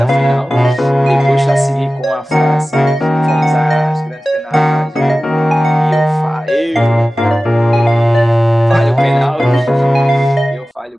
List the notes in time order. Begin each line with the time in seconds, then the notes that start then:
Already playing: A#2
0.09 C#3 B3 C#4 F4 G#4 B4 F5
0.50 B2 B3 C#4 F4 G#4 B4 F5
0.65 D#5
0.78 C#3 B3 C#4 F4 G#4 B4
1.06 G#5
1.20 F5
1.48 D#5
2.04 C#5
2.31 D#3 A#3 C#4 D#4 F#4 A#4 F#5
2.73 C#3 A#3 C#4 D#4 F#4 A#4 F#5
2.87 D#5
3.00 D#3 A#3 C#4 D#4 F#4 A#4
3.28 G#5
3.43 F#5
3.70 D#5
4.26 C#5
4.53 D#3 A#3 C#4 D#4 F#4 A#4 F#5
4.95 C#3 A#3 C#4 D#4 F#4 G#4 F#5
5.10 D#5
5.23 D#3 A#3 C#4 D#4 F#4 A#4
5.51 G#5
5.65 F#5
5.92 D#5
6.48 C#5
6.76 A#2 A#3 D4 F4 G#4 A#4 F5
7.17 G#2 A#3 D4 F4 G#4 A#4 F5
7.31 D5
7.45 A#2 A#3 D4 F4 G#4 A#4
7.73 G#5
7.87 F5
8.15 D5
8.70 C#5
8.98 C#3 B3 C#4 F4 G#4 B4 F5
9.39 B2 B3 C#4 F4 G#4 B4 F5
9.53 D#5
9.67 C#3 B3 C#4 F4 G#4 B4
9.95 G#5
10.09 F5
10.37 D#5